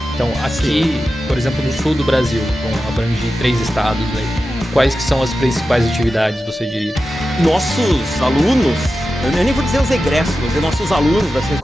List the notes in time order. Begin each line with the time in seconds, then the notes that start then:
Already playing: D2 D3 A3 D4 C6
0.10 D3 A3 D4 D5
0.34 D2 D3 A3 D4, open hi-hat
0.38 C#5
0.58 D2 D3 A3 D4 C5, kick
0.82 D2 D3 A3 D4 D5, snare, open hi-hat
1.06 D2 D3 A3 D4 C5, kick
1.29 D2 D3 A3 D4 D5, kick, open hi-hat
1.53 D2 D3 A3 D4
1.77 D2 D3 A3 D4, snare, open hi-hat
2.00 D3 A3 D4 C6
2.24 D2 D3 A3 D4 D5, open hi-hat
2.48 D2 D3 A3 D4 D5, kick
2.71 C2 D3 A3 D4, snare, open hi-hat
2.95 A#1 A#2 F3 A#3, kick
3.19 A#1 A#2 F3 A#3, open hi-hat
3.42 A#1 A#2 F3 A#3 F4
3.66 A#1 A#2 F3 A#3 D4, snare, open hi-hat
3.90 A#2 F3 A#3
4.13 A#1 A#2 F3 A#3, open hi-hat
4.37 A#1 A#2 F3 A#3, kick
4.60 A#1 A#2 F3 A#3, snare, open hi-hat
4.84 A#1 A#2 F3 A#3 A#5, kick
5.06 A#1 A#2 F3 A#3, kick, open hi-hat
5.31 A#1 A#2 F3 A#3
5.54 D#2 A#2 F3 A#3 G5, snare, open hi-hat
5.79 A#2 F3 A#3 F5
6.02 D5, kick, crash
6.28 D5
6.97 D2 D3 F#3 A3 C4 D4 F#4 A4 F#5, kick, crash
7.19 D2 A3 D4 F#4, crash
7.24 F#5
7.43 D2 D3 F#3 A3 C4 D4 F#4 A4 F#5, snare, crash
7.67 G2 A3 D4 F#4 A4 D5, crash
7.71 C4
7.91 D2 A3 C4 F#4 A4, kick, crash
8.15 D2, crash
8.36 D2 D3 F#3 A3 C4 D4 F#4, snare, crash
8.42 A4
8.60 D#2 A3 D4 D#4 F#4 A4 D#5, crash
8.65 C4
8.83 F1 F2 C3 F3 A3 C4 F4 A4 F5, kick, crash
9.06 F1 F3 A3 C4 F4, crash
9.21 G5, snare
9.30 F1 F3 A3 C4 F4 A4, snare, crash
9.34 A4 A5
9.53 F1 F3 A3 C4 F4 A4, crash
9.77 F1 A3 C4 F4 A4, kick, crash
10.03 F1, crash
10.25 F1 F2 C3 F3 A3 C4 F4 A4, snare, crash
10.47 F1 F3 A3 C4 F4 A4, crash
10.71 G1 G2 D3 G3 A#3 D4 A#4 A#5, kick, crash
10.75 A#4
10.95 G1 G3 A#3 D4 A#4 A#5, crash
11.19 G1 G2 D3 G3 A#3 D4 A#4, snare, crash
11.41 C2 G3 A#3 D4 G4 A#4 G5, crash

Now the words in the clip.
Então, aqui, Sim. por exemplo, no sul do Brasil, vão abranger três estados aí. Quais que são as principais atividades, você diria? Nossos alunos eu nem vou dizer os egressos, vou dizer nossos alunos da ciência da